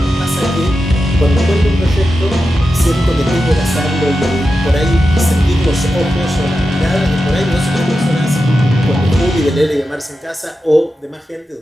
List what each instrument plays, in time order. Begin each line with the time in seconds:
Already playing: picked electric bass F#1, distorted electric guitar F#2 C#3 F#3
0.02 harmonica D#5
0.43 picked electric bass F#1, distorted electric guitar F#2 C#3 F#3, snare, open hi-hat
0.66 distorted electric guitar F#2 C#3 F#3, kick
0.72 harmonica C#5
0.90 picked electric bass C#2, distorted electric guitar F#2 C#3 F#3, harmonica C#5, kick, open hi-hat
1.14 picked electric bass D#2, kick
1.37 picked electric bass E2, distorted electric guitar F#2 C#3 F#3, harmonica C#5, snare, open hi-hat
1.62 distorted electric guitar F#2 C#3 F#3, kick
1.85 picked electric bass E1, distorted electric guitar E2 B2 E3, kick, open hi-hat
2.32 picked electric bass E1, distorted electric guitar E2 B2 E3, snare, open hi-hat
2.55 distorted electric guitar E2 B2 E3, kick
2.61 harmonica D#5
2.79 picked electric bass B1, distorted electric guitar E2 B2 E3, kick, open hi-hat
2.83 harmonica E5
3.04 picked electric bass C#2, kick
3.27 picked electric bass C#2, distorted electric guitar E2 B2 E3, harmonica F#5, snare, open hi-hat
3.51 picked electric bass F#1, distorted electric guitar F#2 C#3 F#3, harmonica G#5, kick, crash
3.74 picked electric bass F#1, distorted electric guitar F#2 C#3 F#3, harmonica F#5
4.22 picked electric bass F#1, distorted electric guitar F#2 C#3 F#3, snare, open hi-hat
4.45 distorted electric guitar F#2 C#3 F#3, harmonica G#5, kick
4.68 picked electric bass C#2, distorted electric guitar F#2 C#3 F#3, harmonica F#5, kick, open hi-hat
4.93 picked electric bass D#2, kick
5.17 picked electric bass E2, distorted electric guitar F#2 C#3 F#3, snare, open hi-hat
5.41 distorted electric guitar F#2 C#3 F#3, kick
5.64 picked electric bass F#1, distorted electric guitar F#2 C#3, harmonica F#5, kick, crash
5.68 distorted electric guitar F#3
5.88 kick, crash
5.99 crash
6.11 kick, crash
6.23 crash
6.35 kick, crash
6.47 crash
6.58 kick, crash
6.72 crash
6.83 kick, crash
6.95 crash
7.06 kick, crash
7.18 crash
7.29 kick, crash
7.41 crash
7.51 kick, crash
7.64 crash
7.75 snare
7.88 snare
8.00 high tom
8.13 high tom
8.24 high tom
8.36 mid tom
8.48 mid tom
8.59 mid tom
8.71 mid tom
8.83 mid tom
8.94 floor tom
9.07 floor tom
9.12 picked electric bass F#1, harmonica F#5, kick, snare, crash
9.16 distorted electric guitar F#2 C#3 F#3